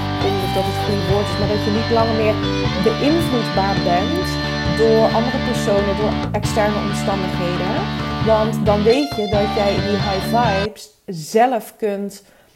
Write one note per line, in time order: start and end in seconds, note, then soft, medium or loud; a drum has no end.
0.00 0.15 G1 loud
0.00 1.07 G2 medium
0.00 1.09 D3 medium
0.00 1.08 G3 medium
0.00 1.48 D4 medium
0.20 0.37 G1 loud
0.20 0.82 G5 loud
0.20 cajon slap loud
0.42 0.60 B1 medium
0.42 cajon slap soft
0.64 0.82 G1 medium
0.64 cajon slap medium
0.80 0.87 B4 medium
0.87 1.04 G1 medium
0.87 2.17 D5 medium
1.08 1.27 G1 loud
1.08 1.74 G2 medium
1.08 1.75 D3 loud
1.08 1.73 G3 loud
1.08 cajon bass loud
1.31 1.49 G1 loud
1.42 cajon bass medium
1.54 1.72 G1 loud
1.54 cajon slap medium
1.74 1.94 G1 loud
1.74 2.65 G2 medium
1.74 2.62 D3 medium
1.74 2.63 G3 medium
1.74 cajon slap soft
1.99 2.16 G1 loud
1.99 cajon slap loud
2.20 2.38 G1 medium
2.20 cajon slap soft
2.43 2.60 C2 medium
2.43 2.66 B4 medium
2.43 cajon slap medium
2.63 2.83 D2 medium
2.63 3.31 D3 loud
2.63 3.33 A3 loud
2.63 3.35 D4 loud
2.63 3.08 D5 loud
2.63 cajon bass loud
2.87 3.05 D2 loud
3.09 3.28 D2 loud
3.09 3.75 D5 loud
3.09 cajon slap soft
3.21 cajon bass medium
3.31 4.42 D3 medium
3.31 3.50 D3 loud
3.31 4.44 A3 medium
3.31 4.45 D4 loud
3.31 cajon slap medium
3.54 3.72 D2 loud
3.54 cajon slap soft
3.76 3.94 D2 loud
3.76 5.95 D5 loud
3.76 cajon slap loud
3.99 4.17 F2 medium
3.99 cajon slap soft
4.21 4.39 D2 loud
4.21 cajon slap medium
4.42 4.61 D2 medium
4.42 5.08 D3 medium
4.42 5.09 A3 loud
4.42 5.10 D4 loud
4.42 cajon slap soft
4.65 4.83 D2 loud
4.65 cajon bass loud
4.65 cajon slap medium
4.77 cajon slap medium
4.88 5.05 D2 medium
5.00 cajon slap medium
5.09 5.28 D2 loud
5.09 6.20 D3 medium
5.09 6.21 A3 medium
5.09 6.22 D4 medium
5.09 cajon slap medium
5.33 5.50 D2 loud
5.33 cajon slap medium
5.45 cajon slap medium
5.55 5.73 D2 loud
5.55 cajon slap medium
5.68 cajon slap medium
5.77 5.94 D2 medium
5.77 cajon slap loud
6.00 6.17 D2 medium
6.00 cajon slap medium
6.00 cajon slap loud
6.12 cajon slap medium
6.22 6.40 A1 medium
6.22 cajon slap loud
6.34 cajon slap loud
6.44 6.65 D2 medium
6.44 6.66 D3 medium
6.44 6.67 A3 loud
6.44 6.68 D4 loud
6.44 cajon bass loud
6.44 cajon slap medium
6.66 6.87 D2 medium
6.66 6.88 D3 medium
6.66 6.89 A3 medium
6.66 6.90 D4 medium
6.66 cajon slap medium
6.79 cajon slap medium
6.89 7.09 D2 medium
6.89 7.09 D3 medium
6.89 7.10 A3 medium
6.89 7.11 D4 medium
6.89 cajon slap medium
7.10 7.31 D2 medium
7.10 7.32 D3 medium
7.10 7.33 A3 loud
7.10 7.34 D4 loud
7.10 cajon slap medium
7.23 cajon slap medium
7.33 7.75 D2 medium
7.33 7.54 D3 medium
7.33 7.55 A3 medium
7.33 7.55 D4 medium
7.33 cajon slap medium
7.55 7.76 D3 medium
7.55 7.77 A3 medium
7.55 7.78 D4 medium
7.55 cajon slap medium
7.67 cajon slap medium
7.77 7.98 D2 medium
7.77 7.97 D3 medium
7.77 7.98 A3 medium
7.77 7.98 D4 medium
7.77 cajon slap medium
7.99 8.20 D2 medium
7.99 8.20 D3 medium
7.99 8.20 A3 medium
7.99 8.20 D4 medium
7.99 cajon slap loud
8.11 cajon slap medium
8.21 8.42 D2 medium
8.21 8.43 D3 medium
8.21 8.44 A3 medium
8.21 8.44 D4 loud
8.21 cajon bass loud
8.43 8.64 D2 medium
8.43 8.62 D3 medium
8.43 8.62 A3 medium
8.43 cajon slap soft
8.66 8.86 E2 medium
8.66 8.88 E3 medium
8.66 8.88 B3 medium
8.66 8.88 E4 loud
8.66 cajon bass loud
8.88 9.32 F5 medium
8.88 cajon slap soft
9.12 cajon slap loud
9.33 9.74 D2 medium
9.33 9.77 D3 medium
9.33 9.77 A3 medium
9.33 9.77 D4 medium
9.33 9.55 G5 medium
9.33 cajon bass loud
9.56 9.77 F5 medium
9.56 cajon slap soft
9.77 9.98 G2 medium
9.77 9.99 G3 medium
9.77 9.99 D4 medium
9.77 10.00 G4 medium
9.77 9.99 D5 medium
9.77 cajon bass loud
9.99 10.20 D2 medium
9.99 10.21 D3 medium
9.99 10.21 A3 medium
9.99 10.22 D4 loud
9.99 10.22 F5 medium
9.99 cajon bass loud
10.22 10.42 D2 medium
10.22 10.40 D3 medium
10.22 10.40 A3 medium
10.22 10.43 D5 medium
10.22 cajon slap soft
10.43 10.65 E2 medium
10.43 10.65 E3 medium
10.43 10.65 B3 loud
10.43 10.65 E4 medium
10.43 10.65 C5 medium
10.43 cajon bass loud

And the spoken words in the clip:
ik weet niet of dat het goede woord is, maar dat je niet langer meer beïnvloedbaar bent door andere personen, door externe omstandigheden. Want dan weet je dat jij die high vibes zelf kunt